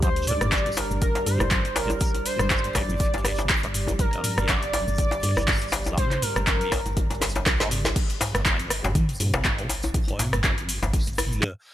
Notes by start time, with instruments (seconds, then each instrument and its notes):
Already playing: fm bass D2, analog synth pad G3 D4 G4
0.02 analog synth lead C5, analog synth pad D5, kick, closed hi-hat, shaker
0.16 closed hi-hat, shaker
0.27 analog synth lead D5, mid tom, open hi-hat, shaker
0.41 fm bass G1, cross-stick, closed hi-hat, shaker
0.52 kick, clap, closed hi-hat, shaker
0.66 closed hi-hat, shaker
0.77 analog synth lead A#4, open hi-hat, djembe slap, shaker
0.91 fm bass G1, shaker
1.02 analog synth lead A#4, kick, closed hi-hat, shaker
1.15 closed hi-hat, djembe slap, shaker
1.26 fm bass G2, analog synth lead C5, open hi-hat, shaker
1.40 fm bass G1, cross-stick, djembe tone, shaker
1.51 kick, clap, closed hi-hat, mid tom, shaker
1.65 closed hi-hat, shaker
1.76 analog synth lead A#4, open hi-hat, djembe slap, shaker
1.90 closed hi-hat, djembe tone, shaker
2.01 kick, closed hi-hat, shaker
2.14 closed hi-hat, djembe tone, shaker
2.26 analog synth lead C5, open hi-hat, shaker
2.39 fm bass G1, cross-stick, closed hi-hat, shaker
2.50 kick, clap, closed hi-hat, shaker
2.64 closed hi-hat, shaker
2.75 analog synth lead D5, kick, cross-stick, open hi-hat, djembe slap, shaker
2.89 fm bass G1, djembe tone, shaker
3.00 kick, closed hi-hat, shaker
3.14 fm bass G1, closed hi-hat, djembe slap, shaker
3.24 cross-stick, open hi-hat, djembe slap, djembe tone, shaker
3.39 djembe slap, shaker
3.49 kick, clap, closed hi-hat, shaker
3.63 fm bass G1, closed hi-hat, shaker
3.74 mid tom, open hi-hat, shaker
3.87 closed hi-hat, djembe tone, shaker
3.99 analog synth lead A#4, kick, closed hi-hat, shaker
4.13 closed hi-hat, shaker
4.24 mid tom, open hi-hat, shaker
4.38 fm bass G1, cross-stick, closed hi-hat, shaker
4.48 analog synth lead D5, kick, clap, closed hi-hat, shaker
4.63 closed hi-hat, shaker
4.73 open hi-hat, djembe slap, shaker
4.87 fm bass G1, shaker
4.98 analog synth lead D5, kick, closed hi-hat, shaker
5.11 closed hi-hat, djembe slap, shaker
5.23 fm bass G2, open hi-hat, shaker
5.37 fm bass G1, cross-stick, djembe tone, shaker
5.48 kick, clap, closed hi-hat, mid tom, shaker
5.62 closed hi-hat, shaker
5.72 open hi-hat, djembe slap, shaker
5.86 closed hi-hat, djembe tone, shaker
5.98 analog synth lead C5, kick, closed hi-hat, shaker
6.11 clap, closed hi-hat, djembe tone, shaker
6.22 analog synth lead A#4, mid tom, open hi-hat, shaker
6.36 fm bass G1, cross-stick, closed hi-hat, shaker
6.47 kick, clap, closed hi-hat, shaker
6.61 closed hi-hat, shaker
6.72 kick, cross-stick, open hi-hat, djembe slap, shaker
6.86 fm bass G1, closed hi-hat, djembe tone, shaker
6.96 kick, closed hi-hat, djembe tone, shaker
7.10 fm bass G1, closed hi-hat, djembe slap, shaker
7.21 snare, open hi-hat, djembe slap, djembe tone, shaker
7.35 closed hi-hat, djembe slap, shaker
7.46 fm bass C2, kick, snare, clap, closed hi-hat, shaker
7.60 fm bass G1, snare, closed hi-hat, shaker
7.71 mid tom, open hi-hat, shaker
7.85 snare, closed hi-hat, djembe tone, shaker
7.96 kick, closed hi-hat, crash, shaker
8.10 closed hi-hat, shaker
8.21 mid tom, open hi-hat, djembe slap, shaker
8.34 fm bass G1, cross-stick, closed hi-hat, shaker
8.46 kick, clap, closed hi-hat, shaker
8.59 closed hi-hat, shaker
8.70 cross-stick, open hi-hat, shaker
8.84 fm bass G1, djembe slap, shaker
8.95 kick, closed hi-hat, shaker
9.09 closed hi-hat, shaker
9.20 fm bass G2, open hi-hat, shaker
9.34 fm bass G1, cross-stick, djembe slap, djembe tone, shaker
9.45 kick, clap, closed hi-hat, mid tom, shaker
9.58 closed hi-hat, shaker
9.69 open hi-hat, djembe slap, shaker
9.83 closed hi-hat, djembe tone, shaker
9.94 kick, closed hi-hat, shaker
10.08 closed hi-hat, djembe tone, shaker
10.19 mid tom, open hi-hat, djembe slap, shaker
10.33 fm bass G1, cross-stick, closed hi-hat, shaker
10.44 kick, clap, closed hi-hat, shaker
10.58 closed hi-hat, shaker
10.69 open hi-hat, shaker
10.82 fm bass G1, djembe slap, djembe tone, shaker
10.93 kick, closed hi-hat, shaker
11.07 fm bass G1, closed hi-hat, shaker
11.18 cross-stick, open hi-hat, djembe tone, shaker
11.32 shaker